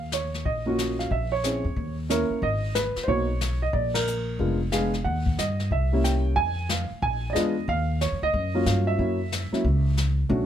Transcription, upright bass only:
Already playing: D#2
0.45 A#1
1.11 A#1
1.64 E2
1.76 D#2
2.30 muted upright bass stroke
2.42 G#1
2.96 muted upright bass stroke
3.08 B1
3.73 A#1
4.39 F1
5.05 D#2
5.37 G2
5.71 C2
6.36 F2
6.91 muted upright bass stroke
7.02 A#1
7.35 E2
7.68 D#2
8.12 F2
8.22 D2
8.34 F#2
8.66 G2
8.99 F#2
9.52 muted upright bass stroke
9.64 C#2
10.29 B1

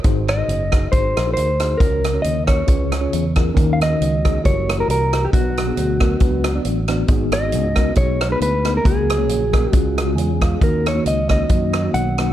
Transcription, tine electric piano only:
0.04 G#2 D#4 F#4 G#4 C5
0.37 D#4 F#4 G#4 C5
0.72 D#4 F#4 G#4 D#5
0.92 D#4 F#4 G#4 C5
1.26 D#4 F#4 G#4 A#4
1.60 D#4 F#4 G#4 C5
1.80 C#3 C#4 F#4 A#4 C#5
2.14 C#4 F#4 A#4 C#5
2.48 C#4 F#4 A#4 C#5
2.67 C#3 C#4 F4 G#4 B4
3.01 C#4 F4 G#4 C#5
3.36 C#4 F4 G#4 A#4
3.54 D#3 C#4 D#4 F#4 A#4
3.89 C#4 D#4 F#4 A#4
4.24 C#4 D#4 F#4 G#4
4.43 E4 F#4 G4 A#4
4.78 E4 F#4 G4 A#4
5.12 E4 F#4 G4 A#4
5.33 B2 B3 D4 F#4 B4
5.67 B3 D4 F#4 G#4
6.01 B3 D4 F#4 A#4
6.20 B3 D4 F#4 B4
6.54 B3 D4 F#4 D5
6.88 B3 D4 F#4 D5
7.08 G#2 B3 D#4 F#4 G#4
7.42 B3 D#4 F#4 G#4
7.77 B3 D#4 F#4 A#4
7.96 B3 D#4 F#4 G#4
8.30 B3 D#4 F#4 G#4
8.64 B3 D#4 F#4 G#4
8.84 C#3 A#3 C#4 F#4 A#4
9.18 A#3 C#4 F#4 C#5
9.52 A#3 C#4 F#4 A#4
9.72 C#3 G#3 C#4 F4 G#4
10.06 G#3 C#4 F4 G#4
10.16 G#5
10.41 G#3 C#4 F4 G#4 F5
10.61 D#3 A#3 C#4 D#4 F#4
10.95 A#3 C#4 D#4 F#4
11.29 A#3 C#4 D#4 F#4
11.49 A#3 C#4 D#4 F#4
11.84 A#3 C#4 D#4 F#4
12.19 A#3 C#4 D#4 F#4

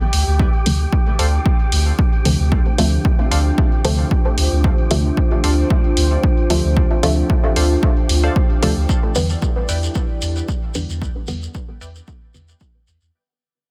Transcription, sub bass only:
0.13 D2
0.27 D2
0.66 D2
1.19 D2
1.72 D2
2.25 D2
2.39 D2
2.78 D2
3.31 D2
3.84 D2
4.38 D2
4.52 D2
4.91 D2
5.44 D2
5.97 D2
6.50 D2
6.64 D2
7.03 D2
7.56 D2
8.09 D2
8.63 D2
8.77 D2
9.16 E2
9.69 E2
10.22 E2
10.75 E2
10.89 E2
11.28 E2
11.81 E2
12.34 E2
12.87 E2
13.01 E2

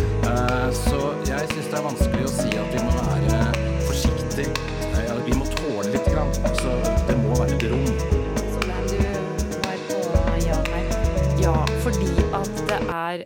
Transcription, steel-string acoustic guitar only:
0.10 D#3
0.23 D#4
0.36 D#3
0.48 G#3
0.61 D#3
0.86 B3
0.99 D#3
1.24 G#3
1.37 D#3
1.50 D#3
1.62 D#3
1.75 D#4
1.88 D#3
2.01 A3
2.14 E3
2.39 C#4
2.52 E3
2.77 A3
2.90 E3
3.03 E3
3.15 E3
3.28 E4
3.41 E3
3.54 A3
3.67 E3
3.92 C#4
4.05 D#3
4.30 G#3
4.43 D#3
4.56 D#3
4.68 D#3
4.81 D#4
4.94 D#3
5.06 G#3
5.19 D#3
5.44 D#4
5.57 D#3
5.83 G#3
5.95 E4
6.08 E3
6.33 A3
6.46 E3
6.59 E3
6.71 E3
6.84 E4
6.97 E3
7.10 A3
7.22 E3
7.48 C#4
7.61 E3
7.86 A3
7.99 E3
8.12 D#3
8.24 D#3
8.37 D#4
8.50 D#3
8.62 G#3
8.75 D#3
9.00 B3
9.13 D#3
9.38 G#3
9.51 D#3
9.64 D#3
9.77 D#3
9.89 D#4
10.02 D#3
10.15 A3
10.28 E3
10.53 C#4
10.66 E3
10.92 A3
11.04 E3
11.17 E3
11.30 E3
11.42 E4
11.55 E3
11.68 A3
11.80 E3
12.06 C#4
12.19 D#3
12.44 G#3
12.56 D#3
12.69 D#3
12.82 D#3

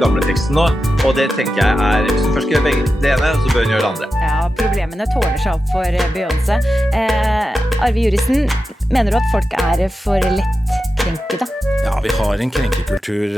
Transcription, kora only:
Already playing: E4 F#4 A4 B4 C#5
0.21 G4 B4
0.68 F#4 A4
1.15 A4 C#5
1.47 G4 B4
1.93 B4 D5
2.09 A4 C#5
2.55 G4 B4
3.18 F#4 A4
3.65 A4 C#5
3.80 B4 D5

